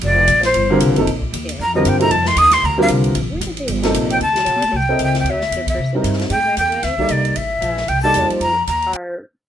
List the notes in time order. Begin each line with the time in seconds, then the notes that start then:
0.01 F1 D5, ride
0.28 A#1, hi-hat pedal, ride
0.43 C5, snare, ride
0.54 G1, ride
0.70 D3 G3 C4 F4 A#4
0.79 C2, hi-hat pedal, ride
0.90 A#1
0.96 F1 C3 F3 A#3 D#4 A4, ride
1.06 A#1, ride
1.22 kick
1.33 D#2, hi-hat pedal, ride
1.49 ride
1.59 F2 A#5
1.75 D3 G3 C4 F4 A#4 D#5
1.85 G2 G5, hi-hat pedal, ride
2.00 C3 F3 A#3 D#4 A4 A#5, ride
2.10 F2 A5, ride
2.25 C6, snare
2.36 D#2 D#6, hi-hat pedal, ride
2.51 C6, snare, ride
2.63 D2 A#5
2.78 D3 G3 C4 F4 A#4
2.82 F5
2.88 C2, hi-hat pedal, ride
3.04 ride
3.15 A#1, ride
3.24 F1
3.32 D#1
3.41 A1, hi-hat pedal, ride
3.57 ride
3.67 G1, ride
3.83 C3 F3 A#3 D#4 A4, snare, ride
3.94 A#1, hi-hat pedal, ride
4.10 G5, ride
4.20 D2 A5, ride
4.36 snare, ride
4.46 A#1, hi-hat pedal, ride
4.62 muted upright bass stroke, ride
4.73 C2 G5
4.89 C4 E4 A4 A#4 D#5
4.99 C#2, hi-hat pedal, ride
5.04 G5
5.14 snare, ride
5.20 G5
5.24 D2, ride
5.30 E5
5.41 snare
5.51 E2, hi-hat pedal, ride
5.67 E5, kick, ride
5.78 C3
5.95 G3 C4 D#4 E4 A#4
6.04 G2, hi-hat pedal, ride
6.13 snare
6.19 snare, ride
6.30 A2 G5, ride
6.57 E2 G5, hi-hat pedal, ride
6.72 ride
6.83 D2 E5, snare, ride
6.98 G3 A#3 D#4 A4 D5, kick
7.09 C2 D5, hi-hat pedal, ride
7.25 ride
7.36 A1 E5, ride
7.61 A#1, hi-hat pedal, ride
7.77 snare
7.88 C2 G5, ride
8.03 G3 A#3 D#4 A4 D5 A5
8.14 E2, hi-hat pedal, ride
8.30 muted upright bass stroke, ride
8.40 F2 A#5, ride
8.67 D#2 A#5, hi-hat pedal, ride
8.82 ride
8.93 G2, ride